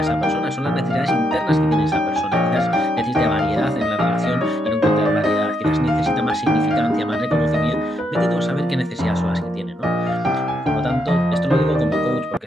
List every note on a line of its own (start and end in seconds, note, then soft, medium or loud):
0.00 0.18 D#2 medium
0.00 0.18 D#3 medium
0.06 0.24 F5 medium
0.23 0.47 G3 medium
0.23 0.47 A#3 soft
0.23 0.47 D#4 soft
0.23 0.76 G5 medium
0.65 1.01 A#1 medium
0.65 1.01 A#2 medium
0.90 1.08 F5 medium
1.08 1.31 G3 soft
1.08 1.31 A#3 soft
1.08 1.31 D#4 medium
1.08 1.30 G5 medium
1.31 1.71 D#5 medium
1.31 1.70 G5 medium
1.31 1.71 A#5 medium
1.49 1.84 D#2 medium
1.49 1.84 D#3 medium
1.72 1.90 G#5 medium
1.92 2.15 G3 soft
1.92 2.15 C#4 soft
1.92 2.15 D#4 medium
1.92 2.15 G5 medium
2.16 2.33 G#5 medium
2.32 2.68 A#1 medium
2.32 2.68 A#2 medium
2.32 2.55 C#5 medium
2.32 2.55 D#5 medium
2.32 2.56 G5 medium
2.56 2.74 F5 medium
2.73 2.96 G3 medium
2.73 2.96 C#4 medium
2.73 2.97 D#4 soft
2.73 2.97 G5 medium
2.97 3.15 G#5 medium
3.15 3.51 D#2 medium
3.15 3.51 D#3 medium
3.15 3.38 C#5 medium
3.15 3.38 D#5 medium
3.15 3.39 G5 medium
3.39 3.78 F5 medium
3.56 3.79 G3 medium
3.56 3.79 C#4 medium
3.56 3.80 D#4 medium
3.81 3.99 D#5 medium
3.99 4.34 A#1 medium
3.99 4.34 A#2 medium
3.99 4.23 F5 medium
4.24 4.41 D#5 medium
4.41 4.63 G3 medium
4.41 4.64 C#4 soft
4.41 4.64 D#4 medium
4.41 4.64 C#5 medium
4.66 4.83 C#5 medium
4.82 5.18 G#1 medium
4.82 5.18 G#2 medium
4.82 5.05 D#4 medium
4.82 5.05 G#4 medium
4.82 5.06 C5 medium
5.06 5.23 D5 medium
5.24 5.46 G#3 medium
5.24 5.47 C4 medium
5.24 5.47 D#4 medium
5.24 5.76 D#5 loud
5.64 6.00 D#2 medium
5.64 6.00 D#3 medium
5.87 6.06 F5 medium
6.06 6.29 G#3 soft
6.06 6.29 C4 soft
6.06 6.30 D#4 medium
6.06 6.30 G5 medium
6.30 6.48 G#5 medium
6.46 6.82 G#1 medium
6.46 6.82 G#2 medium
6.46 6.71 G5 medium
6.71 7.04 F5 medium
6.89 7.13 G#3 soft
6.89 7.12 B3 soft
6.89 7.13 D#4 medium
7.12 7.31 D#5 medium
7.31 7.66 D#2 medium
7.31 7.66 D#3 medium
7.31 7.55 D5 medium
7.54 7.88 D#5 medium
7.73 7.96 G#3 soft
7.73 7.96 B3 soft
7.73 7.96 D#4 soft
7.99 8.16 B4 medium
8.15 8.50 A#1 medium
8.15 8.51 A#2 medium
8.15 9.79 F4 medium
8.15 9.79 A#4 medium
8.15 9.49 D5 medium
8.58 8.80 F3 soft
8.58 8.80 A#3 soft
8.98 9.34 F1 medium
8.98 9.34 F2 medium
9.41 9.64 F3 soft
9.41 9.64 A#3 soft
9.83 10.18 A#1 medium
9.83 10.18 A#2 medium
9.83 10.06 D#5 medium
10.06 10.24 F5 medium
10.25 10.56 C2 medium
10.25 10.56 C3 medium
10.25 10.48 G5 medium
10.48 10.66 G#5 medium
10.66 10.97 D2 medium
10.66 10.97 D3 medium
10.66 10.90 G5 medium
10.90 11.07 F5 medium
11.08 11.39 F2 medium
11.08 11.39 F3 medium
11.08 11.31 D#5 medium
11.33 11.50 D5 medium
11.50 11.85 D#2 medium
11.50 11.86 D#3 medium
11.50 11.73 D#4 medium
11.50 11.73 G4 medium
11.50 11.74 C5 medium
11.75 11.92 D5 medium
11.92 12.15 D#3 soft
11.92 12.15 G3 medium
11.92 12.16 A#3 medium
11.92 12.37 D#5 medium
12.34 12.37 A#1 medium
12.34 12.37 A#2 medium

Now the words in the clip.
esa persona, son las necesidades internas que tiene esa persona. Quizás necesite variedad en la relación y no encuentras variedad. Quizás necesita más significancia, más reconocimiento. Vete tú a saber qué necesidades son las que tiene, ¿no? Por lo tanto, esto lo digo como coach porque